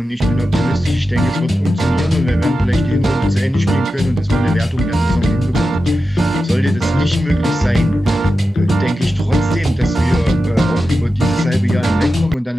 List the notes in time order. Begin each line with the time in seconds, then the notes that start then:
0.20 G1 F3 A#3 D4, kick, closed hi-hat, low conga, claves, shekere
0.40 closed hi-hat
0.53 E3 F3 A#3 D4 F4 A4, kick, snare, closed hi-hat, high conga, shekere
0.70 F1, high conga, shekere
0.84 D3, closed hi-hat, claves, shekere
1.04 G1
1.16 F3 A#3 D4 F4 A4, open hi-hat, high conga, low conga, shekere
1.34 E3, closed hi-hat, claves, shekere
1.49 G2, closed hi-hat, shekere
1.65 F3, closed hi-hat, high conga
1.78 F1 F3 A#3 D4 F4 A4, snare, closed hi-hat, claves, shekere
1.97 D3, snare, shekere
2.11 E3, closed hi-hat, shekere
2.27 E2 A#3 D4, kick, high conga, claves
2.42 D3 A#3 F4 A4, muted fingered electric bass stroke, closed hi-hat, shekere
2.60 G2, kick
2.72 G1 E3 F3 D4, muted clean electric guitar stroke, kick, closed hi-hat, low conga, claves, shekere
2.91 D3
3.04 F3 A#3 D4 F4 A4, kick, snare, closed hi-hat, high conga, shekere
3.22 G2 D3, kick, closed hi-hat, shekere
3.36 closed hi-hat, claves, shekere
3.54 G2 E3
3.67 F3 A#3 D4 F4 A4, closed hi-hat, high conga, low conga, shekere
3.85 closed hi-hat, claves, shekere
3.98 G1 F3, closed hi-hat, shekere
4.17 high conga
4.29 D3 F3 A#3 D4 F4 G4, kick, closed hi-hat, claves, shekere
4.47 E3, closed hi-hat, shekere
4.60 F1, closed hi-hat, shekere
4.78 F3 A#3 D4, kick, closed hi-hat, high conga, claves
4.92 E2 A#3 F4 A#4, open hi-hat, shekere
5.09 F3, kick, closed hi-hat
5.22 G1 F3 A#3 D4, kick, closed hi-hat, low conga, shekere
5.26 claves
5.41 closed hi-hat
5.53 E3 F3 A#3 D4 F4 A4, kick, snare, closed hi-hat, high conga, shekere
5.73 F1, high conga, shekere
5.86 D3, closed hi-hat, claves, shekere
6.05 G1
6.17 F3 A#3 D4 F4 A4, open hi-hat, high conga, low conga, shekere
6.34 E3, closed hi-hat, high conga, claves, shekere
6.49 G2, closed hi-hat, high conga, shekere
6.66 F3, closed hi-hat, high conga
6.81 F1 F3 A#3 D4 F4 C5, snare, closed hi-hat, claves, shekere
6.97 D3, shekere
7.11 E3, closed hi-hat, shekere
7.29 E2 A#3 D4, kick, high conga, claves
7.43 D3 A#3 F4 A4, muted fingered electric bass stroke, snare, closed hi-hat, shekere
7.61 G2, kick
7.75 G1 E3 F3 A#3 D4, kick, closed hi-hat, low conga, claves, shekere
7.93 D3
8.05 F3 A#3 D4 F4 A4, kick, snare, closed hi-hat, high conga, shekere
8.24 G2 D3, kick, closed hi-hat, shekere
8.38 closed hi-hat, claves, shekere
8.56 G2 E3
8.68 F3 A#3 D4 F4 A4, closed hi-hat, high conga, low conga, shekere
8.87 closed hi-hat, high conga, claves, shekere
9.01 G1 F3, closed hi-hat, shekere
9.19 high conga
9.31 D3 F3 A#3 D4 F4 A4, kick, snare, closed hi-hat, high conga, claves, shekere
9.50 E3, closed hi-hat, high conga, shekere
9.64 F1, closed hi-hat, low conga, shekere
9.80 F3 A#3 D4, muted fingered electric bass stroke, kick, closed hi-hat, low conga, claves
9.95 E2 A#3 F4 A4, open hi-hat, low conga, shekere
10.12 F3, kick, snare, closed hi-hat, low conga
10.26 G1 F3 A#3 D4, kick, closed hi-hat, low conga, claves, shekere
10.44 closed hi-hat
10.57 E3 F3 A#3 D4 F4 C5, kick, snare, closed hi-hat, high conga, shekere
10.76 F1, snare, high conga, shekere
10.89 D3, closed hi-hat, claves, shekere
11.08 G1
11.20 F3 A#3 D4 F4 A4, open hi-hat, high conga, low conga, shekere
11.38 E3, closed hi-hat, high conga, claves, shekere
11.52 G2, closed hi-hat, shekere
11.68 F3, closed hi-hat, high conga
11.83 F1 A#3 D4 F4 A4, muted clean electric guitar stroke, snare, closed hi-hat, claves, shekere
12.00 D3, snare, shekere
12.14 E3, closed hi-hat, shekere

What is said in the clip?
Und ich bin optimistisch. Ich denke, es wird funktionieren und wir werden vielleicht die Hinrunde zu Ende spielen können und dass wir eine Wertung der Saison hinbekommen. Sollte das nicht möglich sein, äh, denke ich trotzdem, dass wir äh, auch über dieses halbe Jahr hinwegkommen und dann